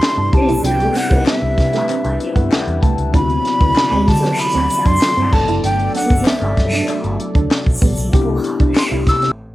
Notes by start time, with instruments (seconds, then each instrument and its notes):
Already playing: analog synth pad C3 B3 D4 E4, tine electric piano B3 D4 E4 G4, flute C6
0.02 snare, clap
0.17 fingered electric bass G2, clean electric guitar D4
0.32 fingered electric bass C2, analog synth pad G3 B4, tine electric piano B3 C4 D4 G4, flute A5, muted clean electric guitar stroke, kick, closed hi-hat
0.49 fingered electric bass B1, clean electric guitar E4, closed hi-hat
0.64 fingered electric bass C2, clean electric guitar D4, flute G5, closed hi-hat
0.80 closed hi-hat
0.95 clean electric guitar C4, flute F#5, snare, closed hi-hat
1.10 fingered electric bass C2, muted clean electric guitar stroke, kick, closed hi-hat
1.26 clean electric guitar B3, flute E5, snare, clap
1.42 fingered electric bass C2, muted clean electric guitar stroke
1.58 fingered electric bass C3, kick, snare, closed hi-hat
1.73 clean electric guitar A3, snare, closed hi-hat
1.89 clean electric guitar C4, clap, closed hi-hat
2.04 fingered electric bass C2, muted clean electric guitar stroke, closed hi-hat
2.20 tine electric piano E5, closed hi-hat
2.35 fingered electric bass G2, clean electric guitar B3, tine electric piano F#5, kick, closed hi-hat
2.50 tine electric piano G5, snare, clap
2.67 fingered electric bass E2, closed hi-hat
2.82 fingered electric bass C2, clean electric guitar A3, tine electric piano A5, kick, closed hi-hat
2.98 fingered electric bass C#2, closed hi-hat
3.12 fingered electric bass D2, analog synth pad C3 D3 F#3 D5, tine electric piano B3 C4 E4 F4, clean electric guitar D4, flute B5, kick, closed hi-hat
3.21 tine electric piano F#4
3.30 closed hi-hat
3.45 muted clean electric guitar stroke, snare, closed hi-hat
3.61 fingered electric bass D2, clean electric guitar B3, kick, closed hi-hat
3.75 snare, clap
3.92 fingered electric bass D2, clean electric guitar C4, closed hi-hat
4.08 fingered electric bass D3, flute A5, muted clean electric guitar stroke, kick, snare, closed hi-hat
4.23 clean electric guitar B3, snare, closed hi-hat
4.38 flute B5, clap, closed hi-hat
4.54 fingered electric bass D2, clean electric guitar C4, closed hi-hat
4.70 muted clean electric guitar stroke, closed hi-hat
4.86 fingered electric bass F#2, clean electric guitar D4, flute C6, kick, closed hi-hat
5.01 snare, clap
5.17 fingered electric bass G2, clean electric guitar C4, closed hi-hat
5.31 fingered electric bass G1, tine electric piano F#3 B3 D4 A4, analog synth pad A3 A4, flute A5, muted clean electric guitar stroke, kick, crash
5.48 fingered electric bass F#1, clean electric guitar E4, closed hi-hat
5.64 fingered electric bass G1, clean electric guitar D4, flute G5, closed hi-hat
5.79 closed hi-hat
5.95 clean electric guitar D4, flute F#5, snare, closed hi-hat
6.10 fingered electric bass G1, muted clean electric guitar stroke, kick, closed hi-hat
6.25 clean electric guitar B3, flute E5, snare, clap
6.41 fingered electric bass G1, muted clean electric guitar stroke, closed hi-hat
6.57 fingered electric bass G2, kick, snare, closed hi-hat
6.73 clean electric guitar D4, snare, closed hi-hat
6.88 clean electric guitar D4, clap, closed hi-hat
7.04 fingered electric bass G1, muted clean electric guitar stroke, closed hi-hat
7.20 closed hi-hat
7.35 fingered electric bass D2, clean electric guitar D4, kick, closed hi-hat
7.51 snare, clap
7.66 fingered electric bass B1, kick, closed hi-hat
7.82 fingered electric bass A#1, clean electric guitar B3, kick, open hi-hat
7.97 fingered electric bass B1, closed hi-hat
8.12 fingered electric bass C2, analog synth pad C3 D4 E4, tine electric piano B3 D4 E4 G4, clean electric guitar C4, kick, closed hi-hat
8.44 muted clean electric guitar stroke, closed hi-hat
8.60 fingered electric bass C2, clean electric guitar D4, kick, closed hi-hat
8.75 flute C6, snare, clap
8.91 fingered electric bass C2, clean electric guitar E4, closed hi-hat
9.07 fingered electric bass C3, flute E6, muted clean electric guitar stroke, kick, snare, closed hi-hat
9.22 clean electric guitar C4, snare, closed hi-hat